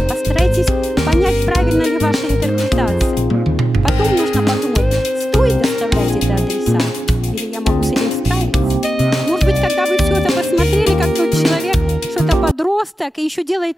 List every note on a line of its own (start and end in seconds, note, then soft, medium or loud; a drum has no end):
0.00 0.67 C4 medium
0.00 0.68 D#4 medium
0.00 0.68 G4 medium
0.00 0.68 G#4 loud
0.00 0.39 C5 loud
0.00 0.99 A#5 medium
0.09 closed hi-hat medium
0.25 0.35 G1 medium
0.25 closed hi-hat soft
0.38 0.60 G#1 medium
0.38 0.94 C5 loud
0.38 kick medium
0.38 closed hi-hat medium
0.54 closed hi-hat soft
0.67 0.97 C4 medium
0.67 0.97 D#4 medium
0.67 0.96 G4 medium
0.67 0.97 G#4 medium
0.67 kick medium
0.67 closed hi-hat medium
0.83 closed hi-hat soft
0.97 1.18 D#2 medium
0.97 1.47 B3 medium
0.97 1.47 C#4 medium
0.97 1.47 G4 medium
0.97 1.48 A#4 medium
0.97 1.58 A#4 medium
0.97 snare medium
1.12 kick medium
1.12 closed hi-hat soft
1.26 1.47 G1 medium
1.26 open hi-hat medium
1.42 closed hi-hat soft
1.55 1.76 G#1 medium
1.55 1.62 A#3 soft
1.55 2.55 D#4 medium
1.55 2.55 G#4 medium
1.55 2.55 A#4 medium
1.55 1.85 B4 medium
1.55 kick medium
1.55 closed hi-hat medium
1.61 2.58 B3 medium
1.71 closed hi-hat soft
1.84 2.45 A#4 medium
1.84 closed hi-hat medium
2.00 2.10 G#2 medium
2.00 closed hi-hat soft
2.14 snare loud
2.29 2.39 G#1 medium
2.29 closed hi-hat soft
2.42 2.64 G#2 medium
2.42 3.31 C5 medium
2.42 closed hi-hat medium
2.58 snare soft
2.58 closed hi-hat soft
2.71 2.83 A#2 loud
2.71 2.97 C4 medium
2.71 2.97 D#4 medium
2.71 2.97 F4 medium
2.71 2.97 G#4 medium
2.71 kick medium
2.71 closed hi-hat medium
2.87 2.97 F2 medium
2.87 closed hi-hat soft
3.00 3.76 C4 medium
3.00 3.76 D#4 medium
3.00 3.76 F4 medium
3.00 3.76 G#4 medium
3.00 kick medium
3.00 closed hi-hat medium
3.17 3.26 A#1 medium
3.17 closed hi-hat medium
3.30 3.41 A#2 medium
3.30 high tom soft
3.46 3.56 D#2 medium
3.46 mid tom medium
3.59 mid tom medium
3.75 3.85 G1 medium
3.75 floor tom medium
3.88 4.10 G#1 medium
3.88 4.88 C4 medium
3.88 4.88 D#4 medium
3.88 4.88 A#4 medium
3.88 4.88 G5 medium
3.88 kick loud
3.88 crash medium
4.04 closed hi-hat medium
4.17 4.72 G#4 medium
4.17 closed hi-hat medium
4.33 4.55 G#2 medium
4.33 closed hi-hat soft
4.47 snare loud
4.62 closed hi-hat soft
4.75 4.97 G#1 medium
4.75 5.60 C5 loud
4.75 kick medium
4.75 closed hi-hat medium
4.91 snare soft
4.91 closed hi-hat soft
5.05 closed hi-hat medium
5.20 closed hi-hat soft
5.33 5.55 C2 medium
5.33 5.90 C4 medium
5.33 5.92 D#4 medium
5.33 5.92 G4 medium
5.33 5.92 A#4 medium
5.33 kick medium
5.33 closed hi-hat medium
5.50 closed hi-hat soft
5.64 6.05 A#4 medium
5.64 snare loud
5.78 closed hi-hat soft
5.91 6.13 A#1 medium
5.91 6.91 C4 medium
5.91 5.99 C#4 medium
5.91 6.92 F4 medium
5.91 6.92 G#4 medium
5.91 kick loud
5.91 open hi-hat medium
5.98 6.95 D4 medium
6.08 7.21 G#4 medium
6.08 closed hi-hat medium
6.21 6.43 A#1 medium
6.21 closed hi-hat medium
6.37 closed hi-hat medium
6.50 closed hi-hat medium
6.66 6.88 A#2 medium
6.66 closed hi-hat soft
6.80 snare loud
6.95 closed hi-hat soft
7.08 7.30 A#1 medium
7.08 kick medium
7.08 closed hi-hat medium
7.24 closed hi-hat soft
7.38 closed hi-hat medium
7.53 closed hi-hat soft
7.66 7.88 D2 medium
7.66 8.41 C4 medium
7.66 8.42 D4 medium
7.66 8.42 F4 medium
7.66 8.42 G#4 medium
7.66 kick medium
7.66 closed hi-hat medium
7.83 closed hi-hat medium
7.96 snare medium
8.11 closed hi-hat soft
8.25 8.46 A#1 medium
8.25 open hi-hat medium
8.41 closed hi-hat soft
8.53 8.75 C2 loud
8.53 9.53 A#3 medium
8.53 9.53 C4 medium
8.53 9.53 D#4 medium
8.53 9.54 G4 medium
8.53 kick loud
8.53 closed hi-hat medium
8.70 closed hi-hat medium
8.83 9.45 D#5 loud
8.83 closed hi-hat medium
8.99 9.20 C3 medium
8.99 closed hi-hat soft
9.12 snare loud
9.27 closed hi-hat soft
9.41 9.63 C2 medium
9.41 10.29 D5 loud
9.41 kick medium
9.41 closed hi-hat medium
9.56 closed hi-hat soft
9.70 closed hi-hat medium
9.86 closed hi-hat soft
9.98 10.21 D#2 medium
9.98 10.74 A#3 medium
9.98 10.74 D4 medium
9.98 10.74 D#4 medium
9.98 10.74 G4 medium
9.98 kick medium
9.98 closed hi-hat medium
10.15 closed hi-hat medium
10.29 10.57 C5 medium
10.29 snare medium
10.43 closed hi-hat soft
10.57 10.79 D2 medium
10.57 12.51 A#4 medium
10.57 open hi-hat medium
10.73 closed hi-hat medium
10.86 11.08 D#2 loud
10.86 11.86 A#3 medium
10.86 11.86 C#4 medium
10.86 11.86 F4 medium
10.86 11.86 G4 medium
10.86 closed hi-hat loud
11.02 closed hi-hat medium
11.15 closed hi-hat medium
11.32 11.53 D#3 medium
11.32 closed hi-hat soft
11.45 snare loud
11.60 closed hi-hat soft
11.73 11.95 D#2 medium
11.73 kick medium
11.73 closed hi-hat medium
11.89 closed hi-hat soft
12.02 muted fretless electric bass stroke soft
12.02 closed hi-hat medium
12.18 12.29 D#3 medium
12.18 closed hi-hat soft
12.31 12.51 A#3 medium
12.31 12.51 C#4 medium
12.31 12.51 F4 medium
12.31 12.51 G4 medium
12.31 kick medium
12.31 closed hi-hat medium
12.47 12.51 D#2 medium
12.47 closed hi-hat medium